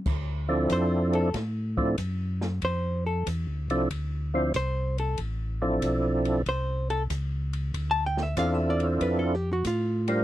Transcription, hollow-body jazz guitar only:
X:1
M:4/4
L:1/16
Q:"Swing" 1/4=94
K:Ddor
V:1 name="Hollow-body jazz guitar"
z4 c2 A2 z8 | c2 A2 z8 c2 A2 | z8 c2 A2 z4 | z a g e f e d c B A G ^F =F4 |]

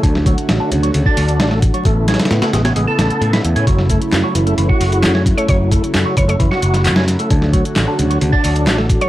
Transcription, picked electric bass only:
X:1
M:4/4
L:1/16
Q:1/4=132
K:F#m
V:1 name="Picked electric bass" clef=bass
D,,3 z A,,, z D,, z D,, z D,,2 A,,,3 z | A,,,3 z A,, z A,,, z A,,, z A,,, z A,, z E,, A,, | F,,,3 z F,, z F,,, z F,,, z F,,,2 F,,3 z | F,,,3 z F,, z F,,, z F,,, z F,,,2 F,,3 z |
D,,3 z A,,, z D,, z D,, z D,,2 A,,,3 z |]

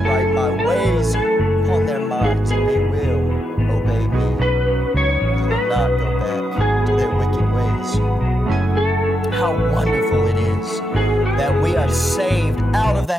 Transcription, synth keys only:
X:1
M:4/4
L:1/8
Q:"Swing 16ths" 1/4=110
K:F#dor
V:1 name="Synth keys"
[A,CEg]6- [A,CEg] z | [B,DFG]6- [B,DFG] [B,DFG] | [CDFB]8 | [B,DFG]6- [B,DFG] [A,CEg]- |
[A,CEg]6- [A,CEg] z | [B,DFG]8 |]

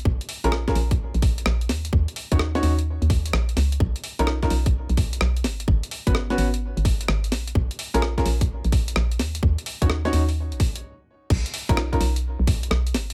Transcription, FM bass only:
X:1
M:4/4
L:1/16
Q:"Swing 16ths" 1/4=128
K:D#m
V:1 name="FM bass" clef=bass
A,,, z2 A,,,3 A,,,3 A,,,3 A,,,2 D,,2 | D,, z2 D,,3 D,,3 D,,3 A,,,2 C,,2 | B,,, z2 B,,,3 B,,,3 B,,,3 B,,,2 G,,,2 | G,,, z2 G,,,3 G,,,3 G,,,3 G,,,2 A,,,2 |
A,,, z2 A,,,3 A,,,3 A,,,3 A,,,2 D,,2 | D,, z2 D,,3 D,,3 A,,,3 z4 | B,,, z2 B,,,3 B,,,3 B,,,3 B,,,2 G,,,2 |]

